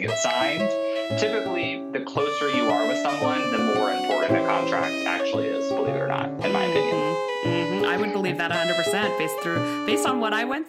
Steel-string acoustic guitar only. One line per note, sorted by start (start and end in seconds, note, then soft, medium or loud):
0.04 0.54 A2 medium
0.41 2.14 E4 medium
0.57 1.07 E3 medium
1.10 1.60 A2 medium
1.10 2.14 C#4 medium
1.46 2.14 G4 medium
1.63 2.12 E3 medium
2.15 2.65 D3 medium
2.54 4.26 D4 medium
2.69 3.18 F#3 medium
3.21 3.71 A2 medium
3.21 4.25 C4 medium
3.58 4.28 F#4 medium
3.74 4.24 F#3 medium
4.28 4.77 A2 medium
4.28 4.80 E3 medium
4.28 5.33 C#4 medium
4.28 4.63 E4 medium
4.28 5.69 G4 medium
4.63 7.45 E4 medium
4.80 5.29 E3 medium
5.33 5.82 A2 medium
5.33 6.37 C#4 medium
5.71 6.37 G4 medium
5.86 6.21 C#3 medium
6.22 6.39 D3 medium
6.39 6.88 E3 medium
6.75 7.79 G#4 medium
6.92 7.41 B3 medium
7.45 7.94 B2 medium
7.45 8.48 D4 medium
7.80 8.48 G#4 medium
7.98 8.47 B3 medium
8.49 8.99 E3 medium
8.86 9.90 G#4 medium
9.02 9.51 B3 medium
9.55 10.04 B2 medium
9.55 10.54 D4 medium
9.91 10.54 G#4 medium
10.07 10.54 B3 medium